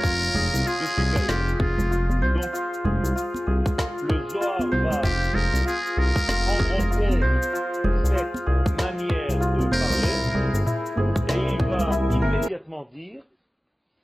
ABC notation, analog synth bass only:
X:1
M:4/4
L:1/16
Q:"Swing 16ths" 1/4=96
K:Fm
V:1 name="Analog synth bass" clef=bass
F,,,2 F,,, C,, z2 C,, z F,,,2 F,,,4 C,, z | z2 F,,, C,, z2 C,, z6 z C,, z | F,,,2 F,,, C,, z2 C,, z F,,,2 F,,,4 C,, z | z2 F,,, C,, z2 C,, z4 C,,3 F,,, C,, |
C,,2 C,, G,,, z2 G,,, z C,,2 C,,4 G,,, z |]